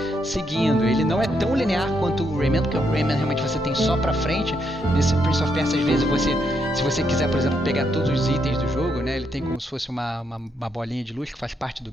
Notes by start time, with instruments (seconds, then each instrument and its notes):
Already playing: french horn section D3 G4, clarinet B4, violin section B5
0.13 bassoon G3, violin section D5, cor anglais D5, flute section G5
0.34 bassoon G3, cor anglais D5, flute section G5
0.55 double bass section A1, cello section A2, timpani C3, bassoon A3, viola section A3, french horn section A3, cor anglais A4, clarinet A4, flute section A5, violin section A5
0.93 violin section E4
1.10 double bass section G1, cello section G2, bassoon G3, french horn section G3, viola section G3, cor anglais G4, clarinet G4, flute section G5, violin section G5
1.28 double bass section E1, cello section E2, bassoon E3, viola section E3, french horn section E3, cor anglais E4, clarinet E4, flute section E5, violin section E5
1.55 cello section F2, viola section F3, bassoon F3, french horn section F3, cor anglais F4, clarinet F4, flute section F5, violin section F5
1.64 double bass section G1, cello section G2, bassoon G3, french horn section G3, viola section G3, cor anglais G4, violin section G4 G5, clarinet G4, flute section G5
2.01 violin section A4
2.36 double bass section C2, cello section C2, french horn section C3, bassoon C3, viola section C3, cor anglais C4, clarinet C4, violin section G4 C5, flute section C5
2.72 double bass section A1, cello section A2, french horn section E3 C5, bassoon A3, viola section C4 A4, clarinet C4, cor anglais A4, violin section F5, flute section E6
3.27 violin section E5
3.44 violin section A4 C5
3.71 violin section D5
3.78 double bass section C2, cello section C3, viola section A3 A4, violin section A4 E5, french horn section A4
4.14 violin section G4
4.48 violin section A4
4.82 double bass section F1, cello section F2, french horn section F3, viola section A3 A4, bassoon A3, clarinet D4, cor anglais A4, violin section F5, flute section F6
5.00 violin section A5
5.17 violin section C6
5.35 violin section D6
5.54 violin section D4
5.88 double bass section E1, cello section E2, french horn section G3 C5, bassoon G3, viola section C4 G4, clarinet E4, cor anglais C5, violin section C6, flute section G6
6.25 violin section E4
6.59 violin section G4 B5
6.94 double bass section F1, cello section F2, french horn section G#3, bassoon G#3, viola section C4 G#4, clarinet F4, violin section D5 G5, flute section F6
7.31 viola section G4, violin section C5
7.50 violin section F5
7.66 double bass section G1, cello section G2, french horn section F3 B4, bassoon G3, viola section B3 F4, clarinet G4, violin section B4 D5, cor anglais B4
8.05 double bass section C2, cello section C3, timpani C3, french horn section E3 C5, viola section C4 E4, violin section E4 C5, cor anglais C5, flute section E6
8.44 clarinet A4
8.63 clarinet G4
8.81 clarinet A4
8.99 clarinet G4
9.39 double bass section E2, cello section E3, clarinet E4, viola section E4, violin section E4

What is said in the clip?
seguindo. Ele não é tão linear quanto o Rayman, porque o Rayman realmente você tem só para frente. Nesse Prince of Persia, às vezes você, se você quiser, por exemplo, pegar todos os itens do jogo, né? Ele tem como se fosse uma, uma, uma bolinha de luz que faz parte do